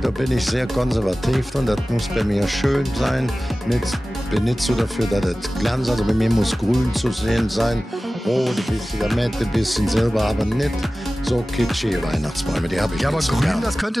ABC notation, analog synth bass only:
X:1
M:4/4
L:1/16
Q:1/4=139
K:F#
V:1 name="Analog synth bass" clef=bass
z2 B,,, B,,, z2 F,,, F,,, z2 F,,, F,,, z2 F,,, F,,, | z2 F,,, F,,, z2 F,,, F,,, z2 A,,, A,,, z2 B,,, B,,, | z2 B,,, B,,, z2 F,,, F,,, z2 F,,, F,,, z2 F,,, F,,, | z2 F,,, F,,, z2 F,,, F,,, z2 A,,, A,,, z2 B,,, B,,, |
z2 B,,, B,,, z2 F,,, F,,, z8 | z2 F,,, F,,, z2 F,,, F,,, z2 A,,, A,,, z2 B,,, B,,, | z2 B,,, B,,, z2 F,,, F,,, z2 F,,, F,,, z2 F,,, F,,, | z2 F,,, F,,, z2 F,,, F,,, z2 A,,, A,,, z2 B,,, B,,, |]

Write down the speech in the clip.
da bin ich sehr konservativ drin. Das muss bei mir schön sein. Nicht, bin nicht so dafür, dass das Glanz, also bei mir muss grün zu sehen sein, rot, ein bisschen Lamette, ein bisschen Silber, aber nicht so kitschige Weihnachtsbäume. Die habe ich Ja, aber so grün, gern. das könnte